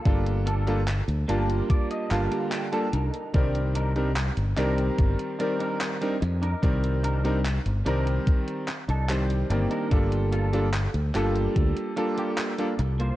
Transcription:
<<
  \new Staff \with { instrumentName = "Clean electric guitar" } { \time 4/4 \key c \dorian \tempo 4 = 73 << { r4. bes'8 d''16 ees''16 f''8 g''16 a''8. | r1 | r1 | r1 | } \\ { r8 <bes f' a'>16 r8. <bes f' a'>16 r4 <bes f' g'>16 r8 <d' ees' bes'>8~ | <d' ees' bes'>16 r16 <d' ees' bes'>16 r8. <d' ees' bes'>16 r4 <d' ees' bes'>16 r8. <d' ees' bes'>16 | r8 <d' ees' bes'>16 r8. <d' ees' bes'>16 r4 <d' ees' a'>16 r8. <d' ees' bes'>16 | r8 <bes f' a'>16 r8. <bes f' a'>16 r4 <bes f' g'>16 r8. <bes f' c''>16 | } >> }
  \new Staff \with { instrumentName = "Electric grand piano" } { \time 4/4 \key c \dorian <g bes d' f' a'>8. <g bes d' f' a'>16 r8 <g bes d' f' a''>4 <d g bes f' a''>8. <g bes d' f' a'>16 r8 | <ees g c' bes' d''>8. <g c' d' ees' bes'>16 r8 <ees g c' bes' d''>4 <ees g c' bes' d''>8. <g c' d' ees' bes'>16 r8 | <ees g c' bes' d''>8. <g c' d' ees' bes'>16 r8 <ees g c' bes' d''>4 r8 <ees g c' c'' d''>8 <ees g bes c' d''>8 | <g bes d' f' a'>8. <g bes d' f' a'>16 r8 <g bes d' f' a'>4 <g bes d' f' a'>8. <g bes d' f' a'>16 r8 | }
  \new Staff \with { instrumentName = "Fingered electric bass" } { \clef bass \time 4/4 \key c \dorian g,,4~ g,,16 d,16 g,,8 r8 g,,16 r8. c,16 r16 | c,4~ c,16 g,,16 c,8 g,,16 r4 r16 f,8 | c,4~ c,16 g,,16 c,8 r8. c,8. g,,16 r16 | g,,4~ g,,16 d,16 g,,8 d,16 r4 r16 c,8 | }
  \new DrumStaff \with { instrumentName = "Drums" } \drummode { \time 4/4 <hh bd>16 hh16 hh16 hh16 <hc hh>16 hh16 hh16 hh16 <hh bd>16 hh16 <hc hh>16 hh16 <hc hh>16 hh16 hh16 hh16 | <hh bd>16 hh16 hh16 hh16 <hc hh>16 hh16 <hc hh>16 hh16 <hh bd>16 hh16 hh16 hh16 <hc hh>16 hh16 hh16 hh16 | <hh bd>16 hh16 hh16 hh16 <hc hh>16 hh16 hh16 hh16 <hh bd>16 hh16 <hc hh>16 hh16 <hc hh>16 hh16 hh16 hh16 | <hh bd>16 hh16 hh16 hh16 <hc hh>16 hh16 <hc hh>16 hh16 <hh bd>16 hh16 hh16 hh16 <hc hh>16 hh16 hh16 hh16 | }
>>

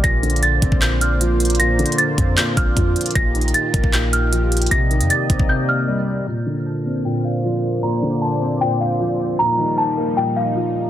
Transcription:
<<
  \new Staff \with { instrumentName = "Celesta" } { \time 4/4 \key bes \major \tempo 4 = 154 bes'''4 a'''4 g'''8 f'''4. | bes'''4 a'''4 g'''8 f'''4. | bes'''4 a'''4 g'''8 f'''4. | bes'''4 a'''4 g'''8 f'''4. |
bes''4 a''4 g''8 f''4. | bes''4 a''4 g''8 f''4. | bes''4 a''4 g''8 f''4. | }
  \new Staff \with { instrumentName = "Analog synth pad" } { \time 4/4 \key bes \major << { <f' c'' d''>1~ | <f' c'' d''>1 | <ees' g'>1 | <d'' ees''>1 |
<bes c'' d''>1~ | <bes c'' d''>1 | <f g ees'>1 | } \\ { bes1~ | bes1 | r1 | bes1 |
bes,1~ | bes,1~ | bes,1 | } >> }
  \new Staff \with { instrumentName = "Grand piano" } { \clef bass \time 4/4 \key bes \major bes,8 d4 c'8 bes,4 f4 | bes,8 d4 c'8 bes,4 f4 | bes,8 ees4 bes8 bes,4 f4 | c8 ees4 c'8 c4 g4 |
bes,8 d4 c'8 bes,4 f4 | bes,8 d4 c'8 bes,4 f4 | bes,8 ees4 bes8 bes,4 f4 | }
  \new Staff \with { instrumentName = "808-style bass" } { \clef bass \time 4/4 \key bes \major bes,,4. bes,,16 bes,,2~ bes,,16~ | bes,,8. r8. f,8 r8 bes,,8 f,8 r8 | bes,,4 r8 a,,16 bes,,2~ bes,,16 | bes,,8. f,16 r8 bes,,16 bes,,16 r2 |
r1 | r1 | r1 | }
  \new DrumStaff \with { instrumentName = "Drums" } \drummode { \time 4/4 \tuplet 3/2 { <hh bd>16 r16 r16 hh16 hh16 hh16 } hh8 <hh bd>16 bd16 <hc hh>8 hh8 hh8 hh32 hh32 hh32 hh32 | \tuplet 3/2 { hh16 r16 r16 hh16 hh16 hh16 } hh8 <hh bd>8 <hc hh>8 <hh bd>8 <hh bd>8 hh32 hh32 hh32 hh32 | \tuplet 3/2 { <hh bd>16 r16 r16 hh16 hh16 hh16 } hh8 <hh bd>16 bd16 <hc hh>8 hh8 hh8 hh32 hh32 hh32 hh32 | hh8 hh16 hh16 hh8 <hh bd>16 bd16 r4 r4 |
r4 r4 r4 r4 | r4 r4 r4 r4 | r4 r4 r4 r4 | }
>>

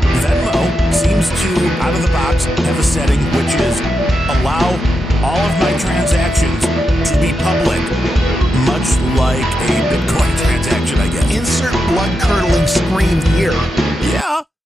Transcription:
<<
  \new Staff \with { instrumentName = "Lead electric guitar" } { \time 4/4 \key e \mixolydian \tempo 4 = 118 g'16 b'16 d''16 e''4 d''8 b'16 b'4.~ | b'4. r4 g''16 e''16 d''16 g''16 e''16 d''16 | e''8 r2 g''16 e''16 d''16 g''16 e''16 d''16 | e''8 r8 e''16 d''16 b'16 e''16 d''16 b'16 e''16 d''16 b'8 b'8~ |
b'8 r2 b''16 g''16 e''16 d''16 b'16 g'16 | e'8 e'8 r2 b''16 g''8.~ | g''16 e''16 d''8 b'8 b'4 r4. | }
  \new Staff \with { instrumentName = "Tonewheel organ" } { \time 4/4 \key e \mixolydian r1 | r1 | r1 | r1 |
<b e' gis' b'>8 <b e' gis' b'>8 <b e' gis' cis''>8 <b e' gis' b'>8 <b e' gis' b'>8 <b e' gis' b'>8 <e' gis' cis''>8 <b e' gis' b'>8 | <b e' gis' d''>8 <b e' gis' d''>8 <b e' gis' b'>8 <b e' gis' b'>8 <b e' gis' d''>8 <b e' gis' b'>8 <b e' gis' b'>8 <b e' gis' cis''>8 | <b e' gis' b'>8 <b e' gis' cis''>8 <b e' gis' b'>8 <b e' gis' cis''>8 <b e' gis' b'>8 <b e' gis' d''>8 <b e' gis' d''>8 <b e' gis' b'>8 | }
  \new Staff \with { instrumentName = "Overdriven electric guitar" } { \clef bass \time 4/4 \key e \mixolydian <e, b, e>2~ <e, b, e>8 <e, b, e>8 <e, b, e>4 | <e, b, e>2~ <e, b, e>8 <e, b, e>8 <e, b, e>4 | <e, b, e>2~ <e, b, e>8 <e, b, e>8 <e, b, e>4 | <e, b, e>2~ <e, b, e>8 <e, b, e>8 <e, b, e>4 |
<e, b, e>2~ <e, b, e>8 <e, b, e>8 <e, b, e>4 | <e, b, e>2~ <e, b, e>8 <e, b, e>8 <e, b, e>4 | <e, b, e>2~ <e, b, e>8 <e, b, e>8 <e, b, e>4 | }
  \new Staff \with { instrumentName = "Fingered electric bass" } { \clef bass \time 4/4 \key e \mixolydian e,,8 e,,8 b,,8 e,,8 gis,,8 e,,8 d,8 b,,8 | e,,8 e,,8 e,8 e,,8 d,8 e,8 e,,8 b,,8 | e,,8 e,,8 b,,8 e,,8 gis,,8 e,,8 d,8 b,,8 | e,,8 e,,8 e,8 e,,8 d,8 e,8 e,,8 b,,8 |
e,,8 e,,8 b,,8 e,,8 gis,,8 e,,8 d,8 b,,8 | e,,8 e,,8 e,8 e,,8 d,8 e,8 e,,8 b,,8 | e,,8 e,,8 b,,8 e,,8 gis,,8 e,,8 d,8 b,,8 | }
  \new DrumStaff \with { instrumentName = "Drums" } \drummode { \time 4/4 <bd cymr>8 <bd cymr>8 <cymr sn>8 <bd cymr sn>8 <bd cymr>8 <cymr sn>8 <cymr sn>8 cymr8 | <bd cymr>8 <bd cymr>8 <cymr sn>8 <bd cymr>8 <bd cymr>8 <cymr sn>8 <cymr sn>8 cymr8 | <bd cymr>8 <bd cymr>8 <cymr sn>8 <bd cymr sn>8 <bd cymr>8 <cymr sn>8 <cymr sn>8 cymr8 | <bd cymr>8 <bd cymr>8 <cymr sn>8 <bd cymr>8 <bd cymr>8 cymr8 <cymr sn>8 sn16 sn16 |
<bd cymr>8 <bd cymr>8 <cymr sn>8 <bd cymr>8 <bd cymr>8 cymr8 <cymr sn>8 cymr8 | <bd cymr>8 <bd cymr>8 <cymr sn>8 <bd cymr>8 <bd cymr>8 <cymr sn>8 <cymr sn>8 cymr8 | <bd cymr>8 <bd cymr>8 <cymr sn>8 <bd cymr>8 <bd cymr>8 <cymr sn>8 <cymr sn>8 cymr8 | }
>>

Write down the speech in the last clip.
Venmo seems to out of the box have a setting which is allow all of my transactions to be public, much like a Bitcoin transaction, I guess. Insert blood curdling scream here. Yeah.